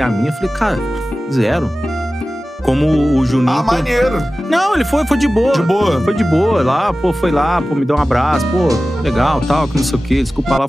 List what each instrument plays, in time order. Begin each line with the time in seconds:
0.05 hollow-body jazz guitar A#3 D4 F4 A#4, accordion F5
0.42 analog synth bass G1, accordion D5
0.65 accordion C5
0.76 hollow-body jazz guitar A#3 D4 F4 G4, accordion A#4
1.11 hollow-body jazz guitar A#3 D4 F4 G4, accordion A#4
1.50 analog synth bass D#2, accordion D5
1.74 accordion D#5
1.83 hollow-body jazz guitar A#3 D#4 F4 G4, accordion F5
2.12 accordion G5
2.21 hollow-body jazz guitar A#3 D#4 F4 G4
2.25 accordion F5
2.43 accordion D5
2.59 analog synth bass C2, accordion C5
2.86 accordion D5
2.93 hollow-body jazz guitar G3 C4 E4 G4
2.98 accordion E5
3.15 accordion D5
3.29 hollow-body jazz guitar G3 C4 E4 G4
3.34 accordion C5
3.66 analog synth bass G1, accordion D5
3.94 accordion D#5
4.02 hollow-body jazz guitar G3 A#3 D4 F4, accordion F5
4.32 accordion G5
4.38 hollow-body jazz guitar G3 A#3 D4 F4
4.42 accordion D5
4.75 analog synth bass C2, accordion F5
4.99 accordion G5
5.10 hollow-body jazz guitar G3 A#3 C4 D#4, accordion A5
5.34 accordion A#5
5.44 hollow-body jazz guitar G3 A#3 C4 D#4, accordion A#4
5.80 analog synth bass F2, hollow-body jazz guitar F3 A#3 C4 F4, accordion D5
6.04 accordion D#5
6.15 analog synth bass F2, hollow-body jazz guitar F3 A3 C4 F4, accordion F5
6.44 accordion D#5
6.51 hollow-body jazz guitar F3 A3 C4 F4, accordion D5
6.81 accordion C5
6.88 analog synth bass A#1, accordion A#4
7.24 hollow-body jazz guitar G3 A#3 D4 F4
7.60 hollow-body jazz guitar G3 A#3 D4 F4
7.97 analog synth bass D#2, kick, ride
8.32 hollow-body jazz guitar G3 A#3 C4 D#4, clarinet G3, accordion D#5, ride
8.57 clarinet F3, accordion D5
8.69 clarinet D#3, hollow-body jazz guitar G3 A#3 C4 D#4, accordion C5, snare, ride
8.94 clarinet D3, accordion A#4
9.06 analog synth bass A#1, accordion D5, kick, ride
9.10 clarinet F3
9.41 hollow-body jazz guitar F3 A#3 C4 D4, ride
9.75 hollow-body jazz guitar F3 A#3 C4 D4, snare, ride
10.12 analog synth bass F1, kick, ride
10.46 hollow-body jazz guitar F3 G#3 C4 F4, clarinet G#3, accordion F5, ride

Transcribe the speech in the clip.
a minha. Eu falei, cara, zero. Como o Juninho. Ah, maneiro. Não, ele foi, foi de boa. De boa. Foi de boa lá, pô, foi lá, pô, me deu um abraço, pô, legal, tal, que não sei o quê, desculpa lá.